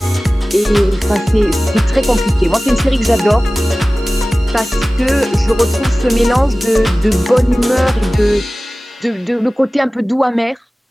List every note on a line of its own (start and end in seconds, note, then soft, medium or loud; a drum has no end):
0.00 0.17 F#2 medium
0.00 0.17 B3 medium
0.00 0.17 C#4 medium
0.00 0.17 D#4 medium
0.00 0.17 F#4 medium
0.00 0.17 A#4 medium
0.00 0.27 C#6 medium
0.00 open hi-hat loud
0.00 ride medium
0.00 shaker medium
0.14 snare soft
0.14 closed hi-hat medium
0.14 shaker soft
0.25 0.34 D#2 loud
0.25 0.50 G#3 medium
0.25 0.50 C#4 medium
0.25 0.51 F4 medium
0.25 0.51 F#4 medium
0.25 0.30 G#4 medium
0.25 0.51 A#4 medium
0.25 8.40 F6 medium
0.25 finger snap medium
0.25 kick loud
0.25 closed hi-hat medium
0.25 ride medium
0.25 shaker medium
0.25 shaker soft
0.40 snare medium
0.40 shaker soft
0.51 open hi-hat loud
0.51 ride medium
0.51 shaker medium
0.65 0.72 D#1 medium
0.65 0.90 G#3 medium
0.65 0.90 C#4 medium
0.65 0.90 F4 medium
0.65 0.90 F#4 medium
0.65 0.90 A#4 medium
0.65 0.68 C#5 medium
0.65 closed hi-hat soft
0.65 closed hi-hat medium
0.65 shaker soft
0.76 kick loud
0.76 snare loud
0.76 clap loud
0.76 closed hi-hat medium
0.76 ride medium
0.76 shaker medium
0.76 shaker soft
0.91 snare medium
0.91 shaker soft
1.01 1.11 C#2 medium
1.01 1.18 G#3 loud
1.01 1.19 C#4 loud
1.01 1.19 F4 medium
1.01 1.19 F#4 medium
1.01 1.19 A#4 loud
1.01 finger snap medium
1.01 open hi-hat loud
1.01 ride medium
1.01 shaker medium
1.16 1.21 G#5 medium
1.16 finger snap medium
1.16 snare soft
1.16 closed hi-hat medium
1.16 shaker soft
1.27 1.36 D#2 medium
1.27 1.50 G#3 medium
1.27 1.50 C#4 medium
1.27 1.50 F4 medium
1.27 1.50 F#4 medium
1.27 1.34 G#4 medium
1.27 1.50 A#4 loud
1.27 kick loud
1.27 closed hi-hat medium
1.27 ride medium
1.27 shaker medium
1.27 shaker soft
1.41 1.48 D#1 loud
1.41 1.49 G#4 loud
1.41 shaker soft
1.52 1.70 D#2 medium
1.52 1.63 G#3 loud
1.52 1.63 C#4 medium
1.52 1.59 D#4 medium
1.52 1.63 F4 medium
1.52 1.63 F#4 medium
1.52 1.64 A#4 loud
1.52 open hi-hat loud
1.52 ride medium
1.52 shaker medium
1.66 1.89 G#3 loud
1.66 1.89 C#4 medium
1.66 1.89 F4 medium
1.66 1.89 F#4 medium
1.66 1.89 C#5 loud
1.66 closed hi-hat medium
1.66 shaker soft
1.77 1.87 A#1 medium
1.77 1.88 D#4 medium
1.77 kick loud
1.77 snare loud
1.77 clap loud
1.77 closed hi-hat medium
1.77 ride medium
1.77 shaker loud
1.77 shaker soft
1.92 2.26 G#3 medium
1.92 2.26 C#4 medium
1.92 2.26 F4 medium
1.92 2.26 F#4 medium
1.92 2.26 A#4 loud
1.92 snare soft
1.92 shaker soft
2.03 2.21 D#1 medium
2.03 open hi-hat medium
2.03 ride medium
2.03 shaker medium
2.18 2.21 A#4 loud
2.18 closed hi-hat medium
2.18 shaker soft
2.28 2.38 D#2 loud
2.28 2.54 G#3 medium
2.28 2.54 C#4 medium
2.28 2.54 F4 medium
2.28 2.54 F#4 medium
2.28 2.33 G#4 medium
2.28 2.54 A#4 medium
2.28 kick loud
2.28 closed hi-hat medium
2.28 ride medium
2.28 shaker medium
2.28 shaker soft
2.44 shaker soft
2.54 open hi-hat loud
2.54 ride medium
2.54 shaker medium
2.68 2.75 D#1 medium
2.68 2.93 G#3 medium
2.68 2.94 C#4 medium
2.68 2.94 F4 medium
2.68 2.94 F#4 medium
2.68 2.94 A#4 medium
2.68 2.72 C#5 medium
2.68 closed hi-hat medium
2.68 shaker soft
2.79 kick loud
2.79 snare loud
2.79 clap loud
2.79 closed hi-hat medium
2.79 ride medium
2.79 shaker medium
2.79 shaker soft
2.94 snare soft
2.94 shaker soft
3.04 3.14 C#2 medium
3.04 3.22 G#3 loud
3.04 3.22 C#4 medium
3.04 3.22 F4 medium
3.04 3.22 F#4 medium
3.04 3.22 A#4 loud
3.04 open hi-hat loud
3.04 ride medium
3.04 shaker medium
3.06 shaker medium
3.19 3.25 G#5 medium
3.19 finger snap medium
3.19 closed hi-hat medium
3.19 shaker soft
3.30 3.39 D#2 medium
3.30 3.54 G#3 medium
3.30 3.54 C#4 medium
3.30 3.54 F4 medium
3.30 3.54 F#4 medium
3.30 3.37 G#4 medium
3.30 3.54 A#4 medium
3.30 kick loud
3.30 closed hi-hat medium
3.30 ride medium
3.30 shaker medium
3.30 shaker soft
3.45 3.52 D#1 loud
3.45 3.53 G#4 loud
3.45 shaker soft
3.55 3.73 D#2 medium
3.55 3.67 G#3 loud
3.55 3.67 C#4 medium
3.55 3.63 D#4 medium
3.55 3.67 F4 medium
3.55 3.67 F#4 medium
3.55 3.67 A#4 loud
3.55 snare soft
3.55 open hi-hat loud
3.55 ride medium
3.55 shaker medium
3.70 3.92 G#3 loud
3.70 3.92 C#4 medium
3.70 3.92 F4 medium
3.70 3.92 F#4 medium
3.70 3.92 C#5 loud
3.70 snare medium
3.70 closed hi-hat medium
3.70 shaker soft
3.81 3.90 A#1 medium
3.81 3.92 D#4 medium
3.81 kick loud
3.81 snare loud
3.81 clap loud
3.81 closed hi-hat medium
3.81 ride medium
3.81 shaker medium
3.81 shaker soft
3.95 4.29 G#3 loud
3.95 4.29 C#4 medium
3.95 4.29 F4 medium
3.95 4.30 F#4 medium
3.95 4.30 A#4 loud
3.95 shaker soft
4.07 4.24 D#1 medium
4.07 open hi-hat medium
4.07 ride medium
4.07 shaker medium
4.21 4.24 A#4 loud
4.21 snare soft
4.21 closed hi-hat medium
4.21 shaker soft
4.32 4.41 D#2 loud
4.32 4.57 G#3 medium
4.32 4.57 C#4 medium
4.32 4.57 F4 medium
4.32 4.57 F#4 medium
4.32 4.36 G#4 medium
4.32 4.58 A#4 medium
4.32 finger snap medium
4.32 kick loud
4.32 closed hi-hat medium
4.32 ride medium
4.32 shaker medium
4.32 shaker soft
4.47 snare medium
4.47 shaker soft
4.58 open hi-hat loud
4.58 ride medium
4.58 shaker medium
4.72 4.79 D#1 medium
4.72 4.97 G#3 medium
4.72 4.97 C#4 medium
4.72 4.97 F4 medium
4.72 4.97 F#4 medium
4.72 4.97 A#4 medium
4.72 4.75 C#5 medium
4.72 closed hi-hat soft
4.72 closed hi-hat medium
4.72 shaker soft
4.82 kick loud
4.82 snare loud
4.82 clap loud
4.82 closed hi-hat medium
4.82 ride medium
4.82 shaker medium
4.82 shaker soft
4.97 snare medium
4.97 shaker soft
5.08 5.17 C#2 medium
5.08 5.25 G#3 loud
5.08 5.25 C#4 medium
5.08 5.25 F4 medium
5.08 5.25 F#4 medium
5.08 5.26 A#4 loud
5.08 finger snap medium
5.08 open hi-hat loud
5.08 ride medium
5.08 shaker medium
5.09 shaker medium
5.23 5.28 G#5 medium
5.23 finger snap medium
5.23 snare soft
5.23 closed hi-hat medium
5.23 shaker soft
5.33 5.43 D#2 medium
5.33 5.57 G#3 medium
5.33 5.57 C#4 medium
5.33 5.57 F4 medium
5.33 5.57 F#4 medium
5.33 5.41 G#4 medium
5.33 5.57 A#4 loud
5.33 kick loud
5.33 closed hi-hat medium
5.33 ride medium
5.33 shaker medium
5.33 shaker soft
5.48 5.55 D#1 loud
5.48 5.56 G#4 loud
5.48 shaker medium
5.48 shaker soft
5.59 5.76 D#2 medium
5.59 5.70 G#3 loud
5.59 5.70 C#4 medium
5.59 5.66 D#4 medium
5.59 5.70 F4 medium
5.59 5.70 F#4 medium
5.59 5.70 A#4 loud
5.59 snare medium
5.59 open hi-hat loud
5.59 ride medium
5.59 shaker medium
5.73 5.95 G#3 loud
5.73 5.95 C#4 medium
5.73 5.96 F4 medium
5.73 5.96 F#4 medium
5.73 5.96 C#5 loud
5.73 closed hi-hat medium
5.73 shaker medium
5.73 shaker soft
5.84 5.94 A#1 medium
5.84 5.95 D#4 medium
5.84 kick loud
5.84 snare loud
5.84 clap loud
5.84 closed hi-hat medium
5.84 ride medium
5.84 shaker medium
5.84 shaker soft
5.99 6.33 G#3 medium
5.99 6.33 C#4 medium
5.99 6.33 F4 medium
5.99 6.33 F#4 medium
5.99 6.33 A#4 loud
5.99 snare medium
5.99 shaker soft
6.10 6.27 D#1 medium
6.10 open hi-hat medium
6.10 ride medium
6.10 shaker medium
6.24 6.28 A#4 loud
6.24 closed hi-hat medium
6.24 shaker soft
6.35 6.45 D#2 loud
6.35 6.61 G#3 medium
6.35 6.61 C#4 medium
6.35 6.61 F4 medium
6.35 6.61 F#4 medium
6.35 6.40 G#4 medium
6.35 6.61 A#4 medium
6.35 kick loud
6.35 closed hi-hat medium
6.35 ride medium
6.35 shaker medium
6.36 shaker soft
6.51 shaker soft
6.61 open hi-hat loud
6.61 ride medium
6.61 shaker medium
6.75 6.82 D#1 medium
6.75 7.00 G#3 medium
6.75 7.00 C#4 medium
6.75 7.00 F4 medium
6.75 7.01 F#4 medium
6.75 7.01 A#4 medium
6.75 6.79 C#5 medium
6.75 closed hi-hat medium
6.75 shaker soft
6.86 kick loud
6.86 snare loud
6.86 clap loud
6.86 closed hi-hat medium
6.86 ride medium
6.86 shaker medium
6.86 shaker soft
7.01 snare soft
7.01 shaker soft
7.11 7.21 C#2 medium
7.11 7.29 G#3 loud
7.11 7.29 C#4 medium
7.11 7.29 F4 medium
7.11 7.29 F#4 medium
7.11 7.29 A#4 loud
7.11 open hi-hat medium
7.11 ride medium
7.11 shaker medium
7.26 7.32 G#5 medium
7.26 finger snap medium
7.26 closed hi-hat medium
7.26 shaker soft
7.37 7.46 D#2 medium
7.37 7.60 G#3 medium
7.37 7.60 C#4 medium
7.37 7.60 F4 medium
7.37 7.61 F#4 medium
7.37 7.44 G#4 medium
7.37 7.61 A#4 loud
7.37 kick loud
7.37 closed hi-hat medium
7.37 ride medium
7.37 shaker medium
7.37 shaker soft
7.51 7.59 D#1 loud
7.51 7.60 G#4 loud
7.51 shaker soft
7.62 7.73 G#3 loud
7.62 7.73 C#4 medium
7.62 7.74 F4 medium
7.62 7.74 F#4 medium
7.62 7.70 G#4 medium
7.62 7.74 A#4 loud
7.62 snare loud
7.62 open hi-hat loud
7.62 ride medium
7.62 shaker medium
7.77 7.84 D#2 medium
7.77 7.99 G#3 loud
7.77 7.99 C#4 medium
7.77 7.99 F4 loud
7.77 7.99 F#4 medium
7.77 7.99 C#5 loud
7.77 snare medium
7.77 closed hi-hat medium
7.77 shaker soft
7.88 7.95 G#5 medium
7.88 kick loud
7.88 snare loud
7.88 clap loud
7.88 closed hi-hat medium
7.88 ride medium
7.88 shaker medium
7.88 shaker soft
8.02 8.13 G#3 loud
8.02 8.11 C#4 medium
8.02 8.14 F4 medium
8.02 8.12 F#4 medium
8.02 8.13 A#4 loud
8.02 snare loud
8.02 clap soft
8.02 shaker medium
8.02 shaker soft
8.12 8.37 G#1 medium
8.12 8.32 B3 medium
8.12 8.33 C#4 medium
8.12 8.33 D#4 medium
8.12 8.33 F#4 medium
8.12 8.37 G#4 medium
8.12 8.34 A#4 medium
8.12 kick loud
8.12 crash medium